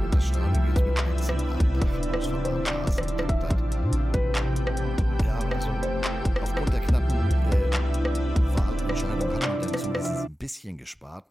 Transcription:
Already playing: F1 F3 E4
0.12 C2 C3 B3 D4, kick, closed hi-hat
0.34 closed hi-hat
0.44 G2
0.55 C2, closed hi-hat
0.76 C2 B4, kick, closed hi-hat
0.97 clap, closed hi-hat
1.18 closed hi-hat
1.29 cross-stick
1.39 closed hi-hat
1.60 C2, kick, closed hi-hat
1.81 D1 F3 D4, kick, closed hi-hat
2.03 closed hi-hat
2.14 cross-stick
2.24 closed hi-hat
2.45 C5, closed hi-hat
2.66 D5, clap, closed hi-hat
2.87 D1, kick, closed hi-hat
2.93 closed hi-hat
2.98 cross-stick, closed hi-hat
3.03 closed hi-hat
3.08 closed hi-hat
3.19 cross-stick
3.29 D1 E5, kick, closed hi-hat
3.50 A1 A3 B3 G4, kick, closed hi-hat
3.72 closed hi-hat
3.82 C3
3.93 A1, closed hi-hat
4.14 A1 B4, kick, closed hi-hat
4.35 clap, closed hi-hat
4.56 closed hi-hat
4.67 cross-stick
4.77 closed hi-hat
4.98 A1, kick, closed hi-hat
5.19 F1 F3 E4 G4, kick, closed hi-hat
5.41 closed hi-hat
5.51 cross-stick
5.62 closed hi-hat
5.83 C5, closed hi-hat
6.04 clap, closed hi-hat
6.25 F1, kick, closed hi-hat
6.36 cross-stick
6.46 closed hi-hat
6.57 cross-stick
6.67 F1, kick, closed hi-hat
6.89 C2 C3 B3 D4, kick, closed hi-hat
7.10 closed hi-hat
7.20 G2
7.31 C2, closed hi-hat
7.52 C2 B4, kick, closed hi-hat
7.73 clap, closed hi-hat
7.94 closed hi-hat
8.05 cross-stick
8.15 closed hi-hat
8.36 C2, kick, closed hi-hat
8.57 D1 F3, kick, closed hi-hat
8.79 closed hi-hat
8.89 cross-stick
9.00 closed hi-hat
9.21 C5, closed hi-hat
9.42 D5, clap, closed hi-hat
9.63 closed hi-hat
9.68 closed hi-hat
9.73 cross-stick, closed hi-hat
9.79 closed hi-hat
9.84 closed hi-hat
9.95 cross-stick
10.05 E5, closed hi-hat

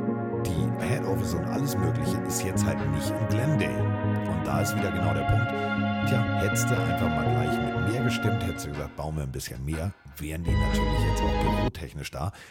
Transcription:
Already playing: A#2 G#3 C#4 F4 G#4
0.08 A#2 A#3
0.33 A#2 A#4
0.57 A#2 F#3 C#4 F#4
0.82 A#2 F#4
1.08 A#2
1.31 A#2 F#3
1.56 A#3 C#4
1.81 A#2 F#4
2.06 A#2 F#3
2.31 A#2 F#4
2.55 G#2 G#3 D#4
2.80 G#2 G#4
3.05 G#2 D#4 D#5
3.30 G#2 G#3
3.55 G#3 B3 D#4
3.79 G#2 G#4
4.04 G#2 G#3
4.28 G#2 G#4
4.53 G#2 C#3 C#4 F5
4.78 G#2 C#4
5.03 G#2
5.28 G#2 C#3
5.52 G#3
5.77 G#2 C#4
6.02 G#2 C#3
6.27 G#2 C#4
6.51 A#2 A#3
6.77 A#2 A#4
7.02 A#2
7.26 A#2 A#3 F#4 F#5
7.50 A#3 F4
7.75 A#2 A#4
8.00 A#2 A#3
8.24 A#2 A#4
10.48 G#1 G#2 G#3 D#4 G#4 B4 B5, taiko
10.73 G#3
10.97 G#2 B3 A#5
11.22 G#3 D#4, taiko
11.35 G#5
11.46 G#2 G#3 A#3 D#5 A#5

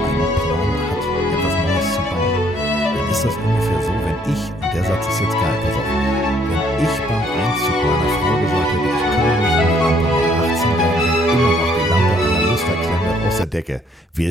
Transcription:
Already playing: E1 E2 C#4 E4 G#4 C#6
0.18 F#1 F#2 B3 C#5 B5
0.48 B4
0.57 D2 B3 G#4
0.87 A4
0.97 E1 E2 D4 F#4 B4 B5
1.16 G#4
1.36 F#1 F#2 C#4 E4 E5
1.66 D5
1.76 G#1 G#2 E4 C#5 G#5
2.06 D5
2.15 F#1 F#2 B3 F#4 B4 A5
2.36 A4
2.54 D2 A3 F#4 E5 B5
2.85 D5
2.94 E1 E2 G#3 E4 C#5
3.26 B4
3.36 A1 A2 C#4 E4 A4 A5
3.79 B1 B2
4.21 G#1 G#2
4.62 A1 F#4 F#5
4.83 C#4 E4 A4 C#5 E5
5.03 A1 E4 C#6
5.22 C#4 E4 A4 C#5
5.33 B5
5.43 A1 A5
5.63 C#4 E4 A4 C#5
5.74 B5
5.83 C#2 C#4 E4 F#4 A4 C#5 A5
6.03 C#4 E4 A4 C#5
6.14 G#5
6.23 C#2 E4 A5
6.43 C#4 E4 A4 C#5
6.53 F#5
6.63 C#2 A4 E5
6.83 C#4 E4 A4 C#5
7.03 B1 G#4 G#5
7.22 D4 F#4 B4 F#5
7.43 B1 F#4 D6
7.62 D4 F#4 B4 F#5
7.73 C#6
7.82 B1 G#4 B5
8.02 D4 F#4 B4 F#5
8.13 C#6
8.22 D2 D4 F#4 B4 F#5 B5
8.42 D4 F#4 B4 F#5
8.53 A5
8.62 D2 B4 B5
8.82 D4 F#4 B4 F#5
8.92 G#5
9.01 D2 A4 F#5
9.21 D4 F#4 B4 F#5 G#5
9.41 E2 G#4 F#5
9.60 B3 G#4 B4 E5
9.81 E2 C#6
9.99 B3 G#4 B4 E5
10.10 B5
10.19 E2 E4 G#5
10.38 B3 G#4 B4 E5
10.49 A5
10.59 E2 B3 G#4 B4 D5 B5
10.78 B3 G#4 B4 D5 G#5
10.98 E2 E6
11.18 B3 G#4 B4 D5
11.28 D6
11.37 E2 C#6
11.57 B3 G#4 B4 D5
11.67 D6
11.78 F#2 B4 B5
11.98 F#3 F#4 A4 C#5 A5
12.18 D2 F#3 F#4 A4 D5 E6
12.38 F#3 F#4 A4 D5
12.48 D6
12.58 E2 B3 E4 G#4 D5 C#6
12.79 B3 E4 G#4 D5
12.89 B5
12.99 A1 A3 E4 A4 C#5 A5
13.20 A3 E4 A4 C#5

